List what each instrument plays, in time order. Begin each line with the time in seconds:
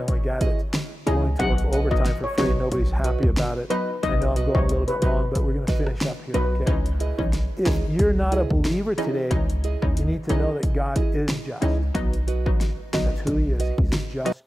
0.08 kick, closed hi-hat
0.40 nylon-string guitar E4 G#4 D#5, kick, closed hi-hat
0.74 snare, closed hi-hat
1.06 808-style bass C#2, synth stab E3 C#4 D#4, nylon-string guitar E4 G#4 D#5, steel pan G#4, closed hi-hat
1.25 muted nylon-string guitar stroke
1.39 808-style bass B1, synth stab F#3 B3 D#4, steel pan F#5, kick, closed hi-hat
1.58 closed hi-hat
1.72 nylon-string guitar F#4 B4 D#5, closed hi-hat
1.91 808-style bass A1, synth stab F#3 B3 D#4, steel pan D#5, kick
2.05 snare, closed hi-hat
2.24 steel pan C#5
2.38 808-style bass B1, synth stab F#3 B3 D#4, nylon-string guitar F#4 B4 D#5, steel pan C#5, kick, snare, closed hi-hat
2.72 808-style bass B1, kick, closed hi-hat
3.04 nylon-string guitar F#4 B4 D#5, closed hi-hat
3.23 808-style bass C#2, kick
3.37 snare, closed hi-hat
3.70 synth stab F#3 B3 D#4, nylon-string guitar F#4 B4 D#5, steel pan B4, closed hi-hat
4.03 808-style bass B1, synth stab F#3 B3 D#4, steel pan D#5, kick, closed hi-hat
4.22 closed hi-hat
4.36 nylon-string guitar F#4 B4 D#5, closed hi-hat
4.55 808-style bass C#2, synth stab F#3 B3 D#4, steel pan C#5, kick
4.69 closed hi-hat
4.88 steel pan B4, closed hi-hat
5.02 808-style bass A1, synth stab F#3 B3 D#4, nylon-string guitar F#4 B4 D#5, steel pan B4, kick, closed hi-hat
5.35 kick, closed hi-hat
5.68 nylon-string guitar F#4 B4 D#5, kick, snare, closed hi-hat
5.87 cross-stick
6.01 snare, closed hi-hat
6.34 808-style bass B1, synth stab F#3 B3 D#4, nylon-string guitar F#4 B4 D#5, steel pan B4, closed hi-hat
6.52 muted nylon-string guitar stroke
6.66 808-style bass C#2, synth stab E3 C#4 D#4, kick, closed hi-hat
6.86 closed hi-hat
7.00 nylon-string guitar E4 G#4 D#5, closed hi-hat
7.18 808-style bass B1, synth stab E3 C#4 D#4, kick
7.33 snare, closed hi-hat
7.66 808-style bass C#2, synth stab E3 C#4 D#4, nylon-string guitar E4 G#4 D#5, kick, snare, closed hi-hat
7.99 808-style bass C#2, kick, closed hi-hat
8.32 nylon-string guitar E4 G#4 D#5, closed hi-hat
8.51 808-style bass D#2, kick
8.65 snare, closed hi-hat
8.98 synth stab E3 C#4 D#4, nylon-string guitar E4 G#4 D#5, closed hi-hat
9.30 808-style bass C#2, synth stab E3 C#4 D#4, kick, closed hi-hat
9.50 closed hi-hat
9.64 nylon-string guitar E4 G#4 D#5, closed hi-hat
9.82 808-style bass D#2, synth stab E3 C#4 D#4, kick
9.97 closed hi-hat
10.29 808-style bass B1, synth stab E3 C#4 D#4, nylon-string guitar E4 G#4 D#5, closed hi-hat
10.63 kick, closed hi-hat
10.96 nylon-string guitar E4 G#4 D#5, kick, closed hi-hat
11.29 snare, closed hi-hat
11.62 808-style bass C#2, synth stab E3 C#4 D#4, nylon-string guitar E4 G#4 D#5, closed hi-hat
11.80 muted nylon-string guitar stroke
11.94 808-style bass B1, synth stab F#3 B3 D#4, kick, closed hi-hat
12.13 closed hi-hat
12.27 nylon-string guitar F#4 B4 D#5, closed hi-hat
12.46 808-style bass A1, synth stab F#3 B3 D#4, kick
12.61 snare, closed hi-hat
12.93 808-style bass B1, synth stab F#3 B3 D#4, nylon-string guitar F#4 B4 D#5, kick, snare, closed hi-hat
13.27 808-style bass B1, kick, closed hi-hat
13.59 nylon-string guitar F#4 B4 D#5, closed hi-hat
13.78 808-style bass C#2, kick
13.93 snare, closed hi-hat
14.25 synth stab F#3 B3 D#4, nylon-string guitar F#4 B4 D#5, closed hi-hat